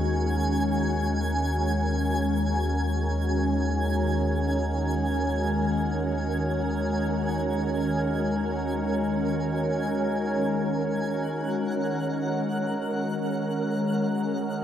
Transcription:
Already playing: synth drone D#2, ambient pad D#3 G#3 C#4 F#4 A#4, synth texture G#5
11.01 synth texture F#5

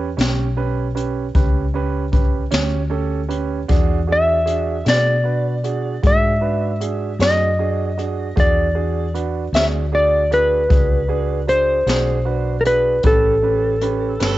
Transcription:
Already playing: fingered electric bass E2
0.17 fingered electric bass B1, upright piano C#4 G4 C#5, snare, closed hi-hat
0.57 upright piano C#4 G4 B4
0.95 upright piano C#4 G4 B4, closed hi-hat
1.35 fingered electric bass C#2, upright piano C#4 G4 B4, kick, closed hi-hat
1.74 upright piano C#4 G4 B4
2.12 upright piano C#4 G4 B4, kick, closed hi-hat
2.51 fingered electric bass D2, upright piano C#4 G4 C#5, snare, closed hi-hat
2.90 upright piano C#4 G4 A4
3.29 upright piano C#4 G4 B4, closed hi-hat
3.68 fingered electric bass E2, upright piano D4 F#4 G#4, kick, closed hi-hat
4.07 upright piano D4 F#4 G#4
4.12 electric slide guitar E5
4.45 upright piano D4 F#4 G#4, closed hi-hat
4.85 fingered electric bass B2, upright piano D4 F#4 G#4, snare, closed hi-hat
4.89 electric slide guitar D5
5.24 upright piano D4 F#4 B4
5.64 upright piano D4 F#4 G#4, closed hi-hat
6.03 fingered electric bass G#2, upright piano D4 F#4 G#4, kick, closed hi-hat
6.07 electric slide guitar E5
6.41 upright piano D4 F#4 B4
6.80 upright piano D4 F#4 G#4, closed hi-hat
7.19 fingered electric bass F#2, upright piano D4 F#4 G#4, electric slide guitar D#5, snare, closed hi-hat
7.59 upright piano D4 F#4 G#4
7.98 upright piano D4 F#4 G#4, closed hi-hat
8.36 fingered electric bass E2, upright piano D4 F#4 G#4, electric slide guitar D5, kick, closed hi-hat
8.75 upright piano D4 F#4 G#4
9.14 upright piano D4 F#4 B4, closed hi-hat
9.53 fingered electric bass D2, upright piano D4 F#4 G#4, electric slide guitar E5, snare, closed hi-hat
9.92 upright piano D4 F#4 G#4, electric slide guitar D5
10.31 upright piano D4 F#4 G#4, electric slide guitar B4, closed hi-hat
10.68 fingered electric bass C#2, upright piano D4 F#4 G#4, kick, closed hi-hat
11.08 upright piano D4 F#4 G#4
11.47 upright piano D4 F#4 G#4, electric slide guitar C5, closed hi-hat
11.86 fingered electric bass B1, upright piano D4 F#4 G#4, snare, closed hi-hat
12.25 upright piano D4 F#4 B4
12.61 electric slide guitar A#4
12.65 upright piano D4 F#4 G#4, electric slide guitar B4, closed hi-hat
13.03 fingered electric bass A1, upright piano C#4 G4 B4, electric slide guitar A4, kick, closed hi-hat
13.42 upright piano C#4 G4 B4
13.81 upright piano C#4 G4 B4, closed hi-hat
14.20 fingered electric bass G1, upright piano C#4 G4 B4, snare, closed hi-hat
14.24 harmonica A4

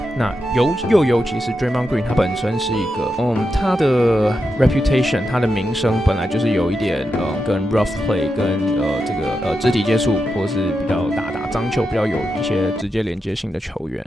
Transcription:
Already playing: hurdy-gurdy D3 A3
0.00 oud E4, recorder E5
0.21 frame drum
0.30 oud F#4, recorder F#5
0.41 oud A4, recorder A5
0.57 oud B4
0.62 oud A4, frame drum
0.78 recorder A5
0.83 oud G4, recorder G5, frame drum
1.13 oud F#4, recorder F#5
1.24 oud F#4, recorder F#5, frame drum
1.67 oud E4, recorder E5, frame drum
1.89 oud D4, recorder D5
2.03 fiddle G4
2.09 hurdy-gurdy D3 A3, oud F#4, fiddle F#4, recorder F#5, frame drum
2.30 oud G4
2.51 fiddle A4, oud A4, recorder A5
2.71 fiddle B4, oud B4, recorder B5, frame drum
2.93 fiddle A4, oud A4, recorder A5
3.15 frame drum
3.36 fiddle G4, oud G4, recorder G5, frame drum
3.78 fiddle F#4, oud F#4, recorder F#5
3.99 oud G4, frame drum
4.20 oud F#4, fiddle F#4, recorder F#5
4.41 oud E4, fiddle E4, recorder E5, frame drum
4.62 oud D4, fiddle D4, recorder D5, frame drum
4.98 oud F#4
5.03 oud E4, fiddle E4, recorder E5
5.26 frame drum
5.35 oud F#4, fiddle F#4, recorder F#5
5.45 oud A4, fiddle A4, recorder A5
5.67 oud A4, frame drum
5.88 oud G4, fiddle G4, recorder G5, frame drum
6.19 oud F#4, recorder F#5
6.29 fiddle D4, oud D4, recorder D5
6.51 oud D4, frame drum
6.70 fiddle E4, oud E4, recorder E5
6.92 oud D4, recorder D5
7.13 hurdy-gurdy D3 A3, fiddle F#4, oud F#4, recorder F#5, frame drum
7.34 fiddle D4, oud D4, recorder D5
7.76 fiddle E4, recorder E5, frame drum
7.96 oud D4, fiddle D4, recorder D5
8.18 fiddle C#4, oud C#4, recorder C#5
8.37 oud D4, fiddle D4, recorder D5, frame drum
8.59 oud D4, fiddle D4, recorder D5
8.79 oud E4, fiddle E4, recorder E5
9.01 oud F#4, fiddle F#4, recorder F#5, frame drum
9.21 fiddle G4, oud G4, recorder G5
9.42 oud F#4, fiddle F#4, recorder F#5
9.58 oud G4
9.63 oud F#4, fiddle F#4, recorder F#5, frame drum
9.84 oud D4, fiddle D4, recorder D5
10.06 oud D4
10.11 oud D4
10.16 oud D4
10.26 fiddle E4, oud E4, recorder E5, frame drum
10.47 fiddle D4, oud D4, recorder D5
10.67 fiddle C#4, oud C#4, recorder C#5
10.87 fiddle D4, oud D4, recorder D5, frame drum
11.09 fiddle E4, recorder E5
11.29 oud F#4, fiddle F#4, recorder F#5
11.50 oud G4, fiddle G4, recorder G5, frame drum
11.71 fiddle F#4, oud F#4, recorder F#5
11.92 oud E4, fiddle E4, recorder E5, frame drum
12.12 hurdy-gurdy D3 A3, fiddle F#4, oud F#4, recorder F#5, frame drum
12.34 oud D4, fiddle D4, recorder D5
12.55 fiddle D4, oud D4
12.76 oud E4, fiddle E4, recorder E5, frame drum

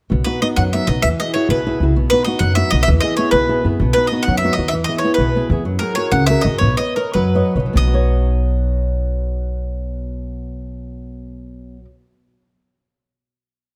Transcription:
0.10 upright bass B1, nylon-string guitar B2
0.24 nylon-string guitar B3 D#4 F#4, mandolin B4
0.42 nylon-string guitar B3 D#4 F#4, mandolin D#5
0.56 upright bass F#2, nylon-string guitar F#3, mandolin F#5
0.73 nylon-string guitar B3 D#4 F#4, mandolin E5
0.87 upright bass B1, nylon-string guitar B3 D#4 F#4, mandolin D#5
1.02 upright bass E2, nylon-string guitar E3, mandolin E5
1.20 nylon-string guitar E4 F#4 G#4, mandolin D#5
1.34 nylon-string guitar E4 F#4 G#4, mandolin C#5
1.49 upright bass B1, nylon-string guitar B2, mandolin B4
1.67 nylon-string guitar E4 F#4 G#4
1.80 upright bass C#2, nylon-string guitar E4 F#4 G#4
1.95 upright bass B1, nylon-string guitar B2
2.10 nylon-string guitar B3 D#4 F#4, mandolin B4
2.24 nylon-string guitar B3 D#4 F#4, mandolin D#5
2.39 upright bass F#2, nylon-string guitar F#3, mandolin F#5
2.55 nylon-string guitar B3 D#4 F#4, mandolin E5
2.71 upright bass B1, nylon-string guitar B3 D#4 F#4, mandolin D#5
2.83 mandolin E5
2.88 upright bass E2, nylon-string guitar E3
3.00 nylon-string guitar B3 E4 G#4, mandolin D#5
3.17 nylon-string guitar B3 E4 G#4, mandolin C#5
3.31 upright bass B1, nylon-string guitar B2, mandolin B4
3.49 nylon-string guitar B3 E4 G#4
3.64 upright bass F#2, nylon-string guitar B3 E4 G#4
3.80 upright bass B1, nylon-string guitar B2
3.93 nylon-string guitar B3 D#4 F#4, mandolin B4
4.07 mandolin D#5
4.12 nylon-string guitar B3 D#4 F#4
4.23 mandolin F#5
4.28 upright bass F#2, nylon-string guitar F#3
4.37 mandolin E5
4.44 nylon-string guitar B3 D#4 F#4
4.53 mandolin D#5
4.58 upright bass D#2, nylon-string guitar B3 D#4 F#4
4.68 mandolin E5
4.73 upright bass E2, nylon-string guitar E3
4.84 mandolin D#5
4.89 nylon-string guitar B3 E4 G#4
4.98 mandolin C#5
5.04 nylon-string guitar B3 E4 G#4
5.14 mandolin B4
5.18 upright bass B1, nylon-string guitar B2
5.35 nylon-string guitar B3 E4 G#4
5.50 upright bass E2, nylon-string guitar B3 E4 G#4
5.65 upright bass F#2, nylon-string guitar F#3
5.79 nylon-string guitar F#4 G#4 A#4, mandolin A#4
5.95 nylon-string guitar F#4 G#4 A#4, mandolin C#5
6.12 upright bass C#2, nylon-string guitar C#3, mandolin F#5
6.26 nylon-string guitar F#4 G#4 A#4, mandolin E5
6.41 upright bass F#2, nylon-string guitar F#4, mandolin D#5
6.45 nylon-string guitar G#4 A#4
6.58 upright bass B1, nylon-string guitar B3, mandolin C#5
6.77 nylon-string guitar B4 C#5 D#5, mandolin D#5
6.96 mandolin A#4, nylon-string guitar B4 C#5 D#5
7.14 upright bass F#2, nylon-string guitar F#3, mandolin B4
7.35 nylon-string guitar B4 C#5 D#5
7.55 upright bass B1, nylon-string guitar B4 C#5 D#5
7.60 nylon-string guitar B2
7.66 nylon-string guitar F#3
7.73 upright bass B1, nylon-string guitar B3, mandolin D#5
7.81 nylon-string guitar D#4
7.87 nylon-string guitar F#4
7.94 nylon-string guitar C#5

